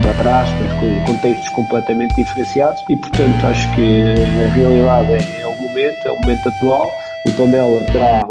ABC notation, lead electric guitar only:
X:1
M:4/4
L:1/8
Q:"Swing" 1/4=58
K:Em
V:1 name="Lead electric guitar"
d e g4 g e- | e2 e2 g e3 |]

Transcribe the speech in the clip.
para trás, portanto, com contextos completamente diferenciados e, portanto, acho que a realidade é, é o momento, é o momento atual. O Tondela terá